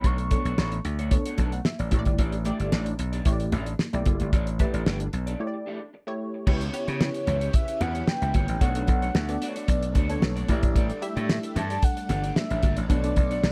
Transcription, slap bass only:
0.04 B1
0.45 B1
0.58 A1
0.85 D2
1.38 B1
1.79 A1
1.92 A1
2.06 G1
2.18 A1
2.60 G1
2.72 A1
2.99 B1
3.26 A1
3.52 A1
3.94 B1
4.06 F#1
4.21 G1
4.33 A1
4.74 A1
4.86 G1
5.13 B1
6.47 C#2
6.88 C#3
7.27 C#2
7.81 E2
8.22 C#2
8.35 G1
8.49 A1
8.61 B1
8.88 B1
9.15 D2
9.68 B1
9.95 D2
10.22 B1
10.49 A1
11.17 A2
11.56 G2
12.10 G1
12.51 A1
12.63 G1
12.77 A1
12.90 B1
13.17 B1
13.43 B1

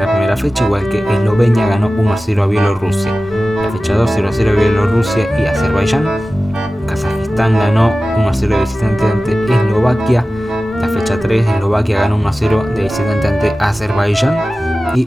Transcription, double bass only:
0.29 C2
0.80 A#1
1.30 A1
1.80 E2
2.30 G2
2.80 G2
3.30 A2
3.80 E2
4.29 C2
4.80 G2
5.29 D2
5.79 A1
6.29 G1
6.78 D2
7.29 A1
7.77 E2
8.26 C2
8.76 A#1
9.24 A1
9.74 E2
10.23 A1
10.72 E2
11.21 A1
11.70 E2
12.19 D2
12.67 A1
13.16 D2
13.63 A1
14.12 A1
14.60 E2

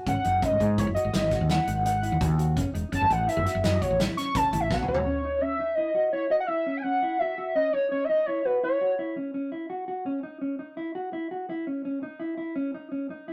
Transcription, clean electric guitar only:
0.06 C#4
0.24 D#4
0.42 C#4
0.61 D#4
0.78 E4
0.96 F#4
1.14 E4
1.32 F#4
1.50 E4
1.68 D#4
1.85 D#4
2.03 E4
2.20 F#4
2.38 F#4
2.56 C#4
2.74 D#4
2.92 C#4
3.10 D#4
3.28 E4
3.46 F#4
3.64 E4
3.81 F#4
3.99 E4
4.18 C#4
4.35 C#4
4.53 E4
4.71 F#4
4.89 F#4
5.06 C#4
5.25 D#4
5.42 C#4
5.60 D#4
5.78 E4
5.95 F#4
6.13 E4
6.30 F#4
6.48 E4
6.66 C#4
6.84 C#4
7.02 E4
7.21 F#4
7.38 F#4
7.55 C#4
7.74 D#4
7.92 C#4
8.09 D#4
8.28 E4
8.45 F#4
8.63 E4
8.81 F#4
8.99 E4
9.17 C#4
9.34 C#4
9.52 E4
9.70 F#4
9.88 F#4
10.06 C#4
10.23 D#4
10.41 C#4
10.59 D#4
10.77 E4
10.95 F#4
11.13 E4
11.31 F#4
11.50 E4
11.67 C#4
11.85 C#4
12.03 D#4
12.20 E4
12.38 E4
12.56 C#4
12.74 D#4
12.92 C#4
13.10 D#4
13.28 E4

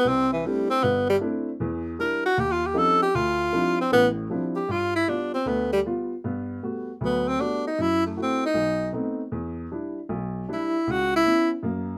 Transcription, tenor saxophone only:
0.08 C4
0.33 E3
0.46 G3
0.70 C4
0.84 B3
1.09 G3
2.00 A#4
2.26 F#4
2.40 G4
2.52 F4
2.66 G4
2.79 A4
3.02 G4
3.15 F4
3.81 C4
3.93 B3
4.56 G4
4.71 F4
4.96 E4
5.09 D4
5.34 C4
5.48 B3
5.73 G3
7.05 B3
7.28 C4
7.41 D4
7.67 D#4
7.81 E4
8.07 A3
8.22 C4
8.46 D#4
10.53 E4
10.91 F#4
11.16 E4

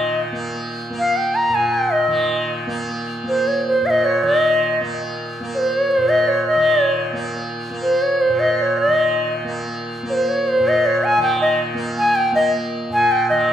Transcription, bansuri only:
Already playing: D#5
0.99 F5
1.17 G5
1.35 A#5
1.55 G#5
1.74 G5
1.92 D#5
3.29 C5
3.48 C#5
3.67 C5
3.86 F5
3.90 D#5
4.05 C#5
4.24 D#5
5.55 C5 C#5
5.73 C#5
5.91 C5
6.09 D#5
6.28 C#5
6.47 D#5
6.82 C#5
7.82 C5
8.02 C#5
8.21 C5
8.40 D#5
8.53 D#5
8.58 C#5 D#5
8.78 D#5
10.10 C5 C#5
10.29 C#5
10.48 C5
10.68 D#5
10.86 C#5
11.04 G#5
11.22 G5
11.42 D#5
11.98 G#5
12.16 G5
12.35 D#5
12.93 G#5
13.12 G5
13.30 D#5

